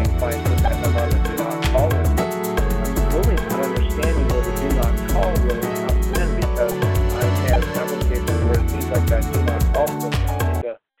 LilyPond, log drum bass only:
\new Staff \with { instrumentName = "Log drum bass" } { \clef bass \time 4/4 \key fis \minor \tempo 4 = 113 e,8. e,8. e,4 r8. fis,16 e,16 cis,16 | r8. fis,,8. fis,,4 r8 cis,8 b,,16 a,,16 | fis,,8. fis,,8. fis,,4 r8 a,,8 fis,,8 | r8. fis,8. fis,4 r8 cis,8 e,16 d,16 |
e,8. e,8. e,4 r8 fis,8 e,8 | }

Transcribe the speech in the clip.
inclined to put that number on the do not call list. But I'm really not understanding where the do not call really comes in because I've had several cases where it seems like that do not call doesn't seem to